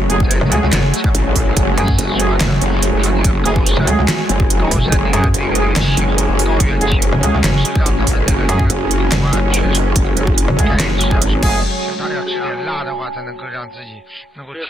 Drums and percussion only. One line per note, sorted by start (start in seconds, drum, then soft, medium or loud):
0.10 closed hi-hat medium
0.20 kick loud
0.31 closed hi-hat medium
0.52 closed hi-hat medium
0.73 snare loud
0.73 clap loud
0.73 closed hi-hat medium
0.94 closed hi-hat medium
1.04 kick loud
1.15 closed hi-hat medium
1.36 kick medium
1.36 open hi-hat medium
1.57 kick loud
1.57 closed hi-hat medium
1.78 closed hi-hat soft
1.88 kick loud
1.99 closed hi-hat medium
2.20 closed hi-hat medium
2.41 snare loud
2.41 clap medium
2.41 closed hi-hat medium
2.62 closed hi-hat medium
2.83 closed hi-hat medium
3.03 open hi-hat medium
3.24 kick loud
3.24 closed hi-hat medium
3.45 closed hi-hat soft
3.56 kick loud
3.66 closed hi-hat medium
3.87 closed hi-hat medium
4.08 snare loud
4.08 clap medium
4.08 closed hi-hat medium
4.29 closed hi-hat medium
4.40 kick loud
4.50 closed hi-hat medium
4.71 kick medium
4.71 open hi-hat medium
4.92 kick loud
4.92 closed hi-hat medium
5.13 closed hi-hat soft
5.24 kick loud
5.34 closed hi-hat medium
5.55 closed hi-hat medium
5.76 snare loud
5.76 clap medium
5.76 closed hi-hat medium
5.97 closed hi-hat medium
6.18 closed hi-hat medium
6.39 open hi-hat medium
6.60 kick loud
6.60 closed hi-hat medium
6.81 closed hi-hat medium
6.92 kick loud
7.02 closed hi-hat medium
7.23 closed hi-hat medium
7.44 snare loud
7.44 clap medium
7.44 closed hi-hat medium
7.65 closed hi-hat medium
7.75 kick loud
7.86 closed hi-hat medium
8.07 kick medium
8.07 open hi-hat loud
8.28 kick loud
8.28 closed hi-hat medium
8.49 closed hi-hat medium
8.59 kick loud
8.70 closed hi-hat medium
8.91 closed hi-hat medium
9.12 snare loud
9.12 clap medium
9.12 closed hi-hat medium
9.33 closed hi-hat medium
9.54 closed hi-hat medium
9.75 open hi-hat loud
9.96 kick loud
9.96 closed hi-hat medium
10.17 closed hi-hat medium
10.27 kick loud
10.38 closed hi-hat medium
10.59 kick medium
10.59 closed hi-hat medium
10.80 snare loud
10.80 clap medium
10.80 closed hi-hat medium
11.01 closed hi-hat medium
11.11 kick loud
11.22 closed hi-hat medium
11.43 kick loud
11.43 crash medium